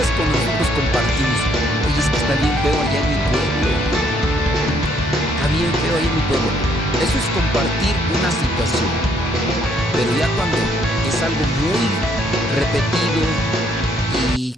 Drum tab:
CC |x---x---x---x-x-|x---x---x---x---|x---x---x---x---|x---x---x-------|
HH |----------------|----------------|----------------|----------------|
SD |----o-------o---|----o-------o---|----o-------o---|----o-------o---|
FT |----------------|----------------|----------------|--------------o-|
BD |o--o----o--o--o-|---o----o--o----|o--o----o--o----|o--o----o--o----|

CC |x---x---x---x---|x---x---x---x-x-|x---x---x---x---|x---x---x-------|
HH |----------------|----------------|----------------|----------------|
SD |----o-------o---|----o-------o---|----o-------o---|----o-------o-o-|
FT |----------------|----------------|----------------|----------------|
BD |o-o-----o-------|o-o-----o-----o-|--o-----o-------|o-o-----o-------|

CC |----------------|----------------|----------------|----------------|
HH |o-o-o-o-o-o-o-o-|o-o-o-o-o-o-o-o-|o-o-o-o-o-o-o-o-|o-o-o-o-o-o-o-o-|
SD |----o-------o---|----o-------o---|----o-------o---|----o-------o---|
FT |----------------|----------------|----------------|----------------|
BD |o-o-----o-o-----|o-o-----o-o-----|o-o-----o-o-----|o-o-----o-o---o-|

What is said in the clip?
es cuando nosotros compartimos, oye, es que está bien feo allá en mi pueblo. Está bien feo allá en mi pueblo. Eso es compartir una situación. Pero ya cuando es algo muy repetido y